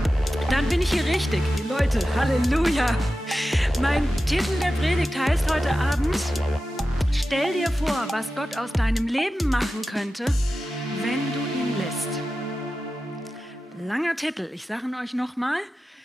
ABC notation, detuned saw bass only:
X:1
M:4/4
L:1/8
Q:"Swing 16ths" 1/4=138
K:Dm
V:1 name="Detuned saw bass" clef=bass
z2 E,,, D,,4 z | z2 D,, D,, A,,,2 z2 | z2 E,,, D,,4 z | z2 D,, D,, z3 E,,, |
z8 | z8 | z8 | z8 |]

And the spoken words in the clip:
Dann bin ich hier richtig. Leute, Halleluja. Mein Titel der Predigt heißt heute Abend, stell dir vor, was Gott aus deinem Leben machen könnte, wenn du ihn lässt. Langer Titel, ich sage ihn euch nochmal.